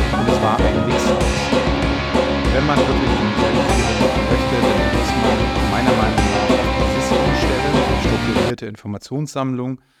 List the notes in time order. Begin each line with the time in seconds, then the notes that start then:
Already playing: C#3 G#3 C#4
0.11 C#2 C#3 G#3 D#5 G#5
0.26 C#2 C#3 G#3 D#5 G#5, snare, open hi-hat
0.41 G#2 C#3 G#3 D#5 G#5
0.58 C#2 C#3 G#3 A#4 D#5, kick, snare
0.74 F2 C#3 G#3 A#4 D#5
0.90 C#2 C#3 G#3 C#4 A#4 D#5, snare
1.05 C#2 C#3 G#3 C#5, snare
1.20 C#2 C#3 G#3 C#4, kick, crash
1.36 C#2 C#3 G#3 C#4
1.51 C#2 C#3 G#3 C#4, snare, crash
1.66 C#2 C#3 G#3 C#4, kick
1.82 C#2 C#3 G#3 C#4, kick, crash
1.97 C#2 C#3 G#3 C#4
2.12 C#2 C#3 G#3 C#4, snare, crash
2.29 C#2 C#3 G#3 C#4
2.44 C#2 C#3 G#3 C#4, kick, crash
2.59 C#3 G#3 C#4
2.74 C#2 C#3 G#3 C#4, snare, crash
2.90 C#2 C#3 G#3 C#4, kick
3.05 C#2 C#3 G#3 C#4, kick, snare
3.21 G#2 C#3 G#3 C#4
3.36 C#2 C#3 G#3 C#4, snare
3.52 C#2 C#3 G#3 C#4, snare
3.67 C2 C3 G3 C4 G4 G5, kick, crash
3.84 C2 C3 G3 C4 F4 F5
3.99 C2 C3 G3 C4 D#4 D#5, snare, open hi-hat
4.14 C2 C3 G3 C4 C5, kick
4.30 C2 C3 G3 C4 C5, kick, open hi-hat
4.46 C2 C3 G3 C4
4.61 C2 C3 G3 C4, snare, open hi-hat
4.77 C2 C3 G3 C4 D4 D5, kick
4.93 C2 C3 G3 C4 D#4 D#5, kick, open hi-hat
5.07 C2 C3 G3 C4 G4 G5
5.23 C2 C3 G3 C4, snare, open hi-hat
5.39 C2 C3 G3 C4, kick
5.54 C2 C3 G3 C4, kick, open hi-hat
5.70 C2 C3 G3 C4
5.86 D2 D3 A3 D4, snare, open hi-hat
6.01 D3 A3 D4, kick
6.17 C2 C3 G3 C4 G4 G5, kick, crash
6.32 C2 C3 G3 C4 F4 F5
6.47 C2 C3 G3 C4, snare, open hi-hat
6.52 D#4 D#5
6.64 C2 C3 G3 C4 C5, kick
6.80 C2 C3 G3 C4 C5, kick, open hi-hat
6.94 C2 C3 G3 C4
7.09 C2 C3 G3 C4, snare, open hi-hat
7.25 C2 C3 G3 C4 D5, kick
7.29 D4
7.41 C2 C3 G3 C4 D#4 D#5, kick, open hi-hat
7.56 C2 C3 G3 C4 G4 G5
7.71 C2 C3 G3 C4, snare, open hi-hat
7.87 C2 C3 G3 C4, kick
8.03 A#1 A#2 F3 A#3, kick, open hi-hat
8.19 A#1 A#2 F3 A#3
8.35 D2 D3 A3 D4, snare, open hi-hat